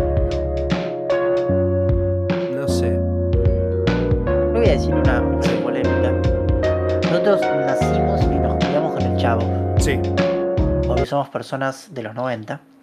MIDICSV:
0, 0, Header, 1, 5, 480
1, 0, Start_track
1, 0, Tempo, 789474
1, 908, Time_signature, 4, 2, 24, 8
1, 6715, End_track
2, 0, Start_track
2, 0, Title_t, "Vibraphone"
2, 0, Program_c, 0, 11
2, 2028, Note_on_c, 0, 70, 69
2, 2032, Note_on_c, 0, 66, 61
2, 2107, Note_off_c, 0, 70, 0
2, 2109, Note_off_c, 0, 66, 0
2, 2112, Note_on_c, 0, 73, 81
2, 2114, Note_on_c, 0, 70, 67
2, 2255, Note_off_c, 0, 70, 0
2, 2256, Note_off_c, 0, 73, 0
2, 2262, Note_on_c, 0, 70, 72
2, 2264, Note_on_c, 0, 66, 66
2, 2490, Note_off_c, 0, 70, 0
2, 2491, Note_off_c, 0, 66, 0
2, 6715, End_track
3, 0, Start_track
3, 0, Title_t, "Synth keys"
3, 0, Program_c, 1, 88
3, 0, Control_c, 1, 64, 127
3, 0, Note_on_c, 1, 48, 52
3, 0, Note_on_c, 1, 53, 58
3, 0, Note_on_c, 1, 63, 65
3, 0, Note_on_c, 1, 65, 63
3, 0, Note_on_c, 1, 68, 69
3, 0, Note_on_c, 1, 73, 79
3, 0, Note_on_c, 1, 75, 94
3, 0, Note_on_c, 1, 77, 92
3, 403, Note_off_c, 1, 73, 0
3, 410, Note_off_c, 1, 65, 0
3, 647, Note_off_c, 1, 53, 0
3, 648, Note_off_c, 1, 48, 0
3, 650, Note_off_c, 1, 63, 0
3, 665, Note_on_c, 1, 73, 114
3, 679, Note_on_c, 1, 65, 91
3, 917, Note_off_c, 1, 75, 0
3, 917, Control_c, 1, 64, 0
3, 919, Note_off_c, 1, 77, 0
3, 922, Note_off_c, 1, 68, 0
3, 1029, Control_c, 1, 64, 127
3, 1603, Note_off_c, 1, 73, 0
3, 1609, Note_off_c, 1, 65, 0
3, 1634, Note_on_c, 1, 56, 53
3, 1639, Note_on_c, 1, 58, 49
3, 1643, Note_on_c, 1, 65, 58
3, 2327, Note_off_c, 1, 56, 0
3, 2329, Note_off_c, 1, 58, 0
3, 2331, Note_off_c, 1, 65, 0
3, 2351, Note_on_c, 1, 56, 57
3, 2354, Note_on_c, 1, 59, 57
3, 2355, Control_c, 1, 64, 0
3, 2357, Note_on_c, 1, 71, 96
3, 2358, Note_on_c, 1, 62, 66
3, 2457, Control_c, 1, 64, 127
3, 2596, Note_on_c, 1, 73, 102
3, 2600, Note_off_c, 1, 71, 0
3, 2600, Note_on_c, 1, 65, 77
3, 2695, Note_off_c, 1, 56, 0
3, 2696, Note_off_c, 1, 59, 0
3, 2698, Note_off_c, 1, 62, 0
3, 2828, Note_on_c, 1, 51, 54
3, 2831, Note_on_c, 1, 61, 46
3, 2832, Note_on_c, 1, 56, 49
3, 2835, Control_c, 1, 64, 0
3, 2835, Note_on_c, 1, 77, 59
3, 2925, Control_c, 1, 64, 127
3, 2961, Note_off_c, 1, 73, 0
3, 2963, Note_off_c, 1, 65, 0
3, 2988, Note_on_c, 1, 72, 88
3, 2993, Note_on_c, 1, 63, 70
3, 3068, Note_off_c, 1, 63, 0
3, 3072, Note_off_c, 1, 61, 0
3, 3074, Note_off_c, 1, 72, 0
3, 3075, Note_on_c, 1, 70, 97
3, 3079, Note_on_c, 1, 61, 72
3, 3529, Note_off_c, 1, 61, 0
3, 3545, Note_off_c, 1, 56, 0
3, 3553, Note_on_c, 1, 56, 44
3, 3553, Note_on_c, 1, 66, 48
3, 3554, Note_on_c, 1, 72, 95
3, 3556, Note_on_c, 1, 61, 40
3, 3557, Note_on_c, 1, 65, 51
3, 3560, Note_on_c, 1, 63, 75
3, 3566, Note_off_c, 1, 70, 0
3, 3767, Note_off_c, 1, 56, 0
3, 3767, Note_off_c, 1, 66, 0
3, 3768, Note_off_c, 1, 61, 0
3, 3769, Note_off_c, 1, 65, 0
3, 4007, Note_off_c, 1, 72, 0
3, 4010, Note_off_c, 1, 63, 0
3, 4030, Note_on_c, 1, 75, 106
3, 4036, Note_on_c, 1, 66, 79
3, 4488, Note_off_c, 1, 66, 0
3, 4514, Note_on_c, 1, 78, 107
3, 4521, Note_on_c, 1, 70, 83
3, 4524, Note_off_c, 1, 75, 0
3, 4724, Note_off_c, 1, 51, 0
3, 4727, Note_off_c, 1, 77, 0
3, 4738, Note_off_c, 1, 70, 0
3, 4750, Note_on_c, 1, 77, 98
3, 4758, Note_off_c, 1, 78, 0
3, 4759, Note_on_c, 1, 68, 78
3, 4992, Note_on_c, 1, 54, 54
3, 4993, Note_on_c, 1, 56, 50
3, 4996, Note_on_c, 1, 61, 50
3, 5000, Note_on_c, 1, 65, 59
3, 5335, Note_off_c, 1, 54, 0
3, 5335, Note_off_c, 1, 56, 0
3, 5337, Note_off_c, 1, 61, 0
3, 5339, Note_off_c, 1, 65, 0
3, 5950, Note_on_c, 1, 54, 53
3, 5953, Note_on_c, 1, 56, 49
3, 5955, Note_on_c, 1, 61, 50
3, 5959, Note_on_c, 1, 65, 58
3, 6165, Note_off_c, 1, 54, 0
3, 6167, Note_off_c, 1, 56, 0
3, 6168, Note_off_c, 1, 61, 0
3, 6169, Note_off_c, 1, 68, 0
3, 6170, Note_off_c, 1, 65, 0
3, 6186, Note_on_c, 1, 73, 103
3, 6197, Note_on_c, 1, 65, 81
3, 6232, Note_off_c, 1, 77, 0
3, 6432, Note_on_c, 1, 53, 60
3, 6433, Note_on_c, 1, 48, 52
3, 6436, Note_on_c, 1, 63, 65
3, 6437, Control_c, 1, 64, 0
3, 6558, Control_c, 1, 64, 127
3, 6643, Note_off_c, 1, 73, 0
3, 6648, Note_off_c, 1, 65, 0
3, 6668, Note_on_c, 1, 77, 94
3, 6681, Note_on_c, 1, 68, 72
3, 6715, Note_off_c, 1, 48, 0
3, 6715, Note_off_c, 1, 53, 0
3, 6715, Note_off_c, 1, 63, 0
3, 6715, Note_off_c, 1, 68, 0
3, 6715, Note_off_c, 1, 77, 0
3, 6715, End_track
4, 0, Start_track
4, 0, Title_t, "Tine electric piano"
4, 0, Program_c, 2, 4
4, 0, Note_on_c, 2, 37, 95
4, 402, Note_off_c, 2, 37, 0
4, 907, Note_on_c, 2, 42, 99
4, 1363, Note_off_c, 2, 42, 0
4, 1628, Note_on_c, 2, 41, 99
4, 2324, Note_off_c, 2, 41, 0
4, 2349, Note_on_c, 2, 34, 94
4, 2569, Note_off_c, 2, 34, 0
4, 2592, Note_on_c, 2, 38, 75
4, 2811, Note_off_c, 2, 38, 0
4, 2831, Note_on_c, 2, 39, 100
4, 3285, Note_off_c, 2, 39, 0
4, 3547, Note_on_c, 2, 41, 84
4, 4243, Note_off_c, 2, 41, 0
4, 4750, Note_on_c, 2, 39, 107
4, 5205, Note_off_c, 2, 39, 0
4, 5471, Note_on_c, 2, 42, 97
4, 6165, Note_off_c, 2, 42, 0
4, 6429, Note_on_c, 2, 37, 90
4, 6715, Note_off_c, 2, 37, 0
4, 6715, End_track
5, 0, Start_track
5, 0, Title_t, "Drums"
5, 101, Note_on_c, 9, 36, 81
5, 162, Note_off_c, 9, 36, 0
5, 189, Note_on_c, 9, 42, 66
5, 250, Note_off_c, 9, 42, 0
5, 345, Note_on_c, 9, 42, 35
5, 406, Note_off_c, 9, 42, 0
5, 424, Note_on_c, 9, 42, 81
5, 432, Note_on_c, 9, 38, 115
5, 439, Note_on_c, 9, 39, 88
5, 485, Note_off_c, 9, 42, 0
5, 493, Note_off_c, 9, 38, 0
5, 500, Note_off_c, 9, 39, 0
5, 668, Note_on_c, 9, 42, 62
5, 729, Note_off_c, 9, 42, 0
5, 831, Note_on_c, 9, 42, 37
5, 891, Note_off_c, 9, 42, 0
5, 1150, Note_on_c, 9, 36, 96
5, 1210, Note_off_c, 9, 36, 0
5, 1396, Note_on_c, 9, 38, 119
5, 1402, Note_on_c, 9, 39, 92
5, 1456, Note_off_c, 9, 38, 0
5, 1463, Note_off_c, 9, 39, 0
5, 2025, Note_on_c, 9, 36, 83
5, 2086, Note_off_c, 9, 36, 0
5, 2100, Note_on_c, 9, 36, 94
5, 2161, Note_off_c, 9, 36, 0
5, 2355, Note_on_c, 9, 38, 101
5, 2362, Note_on_c, 9, 39, 87
5, 2416, Note_off_c, 9, 38, 0
5, 2423, Note_off_c, 9, 39, 0
5, 2501, Note_on_c, 9, 36, 96
5, 2562, Note_off_c, 9, 36, 0
5, 2830, Note_on_c, 9, 36, 109
5, 2831, Note_on_c, 9, 42, 69
5, 2891, Note_off_c, 9, 36, 0
5, 2891, Note_off_c, 9, 42, 0
5, 3069, Note_on_c, 9, 42, 68
5, 3070, Note_on_c, 9, 36, 95
5, 3130, Note_off_c, 9, 42, 0
5, 3131, Note_off_c, 9, 36, 0
5, 3310, Note_on_c, 9, 42, 78
5, 3317, Note_on_c, 9, 38, 119
5, 3324, Note_on_c, 9, 39, 93
5, 3370, Note_off_c, 9, 42, 0
5, 3378, Note_off_c, 9, 38, 0
5, 3385, Note_off_c, 9, 39, 0
5, 3554, Note_on_c, 9, 42, 59
5, 3570, Note_on_c, 9, 38, 35
5, 3614, Note_off_c, 9, 42, 0
5, 3630, Note_off_c, 9, 38, 0
5, 3794, Note_on_c, 9, 42, 67
5, 3801, Note_on_c, 9, 36, 90
5, 3855, Note_off_c, 9, 42, 0
5, 3862, Note_off_c, 9, 36, 0
5, 3945, Note_on_c, 9, 36, 84
5, 4006, Note_off_c, 9, 36, 0
5, 4039, Note_on_c, 9, 42, 66
5, 4099, Note_off_c, 9, 42, 0
5, 4192, Note_on_c, 9, 42, 35
5, 4253, Note_off_c, 9, 42, 0
5, 4273, Note_on_c, 9, 42, 85
5, 4281, Note_on_c, 9, 38, 105
5, 4288, Note_on_c, 9, 39, 85
5, 4334, Note_off_c, 9, 42, 0
5, 4342, Note_off_c, 9, 38, 0
5, 4349, Note_off_c, 9, 39, 0
5, 4517, Note_on_c, 9, 42, 61
5, 4577, Note_off_c, 9, 42, 0
5, 4674, Note_on_c, 9, 42, 36
5, 4734, Note_off_c, 9, 42, 0
5, 4755, Note_on_c, 9, 42, 65
5, 4816, Note_off_c, 9, 42, 0
5, 4992, Note_on_c, 9, 36, 93
5, 4995, Note_on_c, 9, 42, 63
5, 5052, Note_off_c, 9, 36, 0
5, 5056, Note_off_c, 9, 42, 0
5, 5233, Note_on_c, 9, 42, 78
5, 5241, Note_on_c, 9, 38, 116
5, 5248, Note_on_c, 9, 39, 91
5, 5294, Note_off_c, 9, 42, 0
5, 5302, Note_off_c, 9, 38, 0
5, 5309, Note_off_c, 9, 39, 0
5, 5474, Note_on_c, 9, 42, 58
5, 5535, Note_off_c, 9, 42, 0
5, 5718, Note_on_c, 9, 42, 70
5, 5779, Note_off_c, 9, 42, 0
5, 5941, Note_on_c, 9, 36, 92
5, 5954, Note_on_c, 9, 42, 64
5, 6001, Note_off_c, 9, 36, 0
5, 6015, Note_off_c, 9, 42, 0
5, 6104, Note_on_c, 9, 42, 37
5, 6165, Note_off_c, 9, 42, 0
5, 6186, Note_on_c, 9, 42, 85
5, 6194, Note_on_c, 9, 38, 108
5, 6201, Note_on_c, 9, 39, 87
5, 6247, Note_off_c, 9, 42, 0
5, 6255, Note_off_c, 9, 38, 0
5, 6261, Note_off_c, 9, 39, 0
5, 6428, Note_on_c, 9, 36, 102
5, 6429, Note_on_c, 9, 42, 66
5, 6489, Note_off_c, 9, 36, 0
5, 6490, Note_off_c, 9, 42, 0
5, 6586, Note_on_c, 9, 42, 36
5, 6646, Note_off_c, 9, 42, 0
5, 6671, Note_on_c, 9, 42, 67
5, 6715, Note_off_c, 9, 42, 0
5, 6715, End_track
0, 0, End_of_file